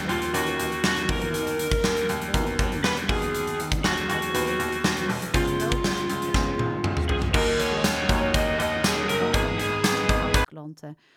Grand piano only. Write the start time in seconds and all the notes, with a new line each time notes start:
0.09 D#2
0.34 D#2
0.59 D#2
0.84 D#2
1.09 D#2
1.84 D#2
2.09 D#2
2.34 D#2
2.59 D#2
2.84 D#2
3.09 D#2
3.84 D#2
4.09 D#2
4.34 D#2
4.59 D#2
4.84 D#2
5.09 B1
5.34 C#2
5.84 C#2
6.09 C#2
6.34 C#2
6.59 C#2
6.84 C#2
7.09 C#2
7.34 D#2
7.84 D#2
8.09 D#2
8.34 D#2
8.59 D#2
8.84 D#2
9.09 F#1
9.34 G#1
9.84 G#1
10.09 G#1
10.34 G#1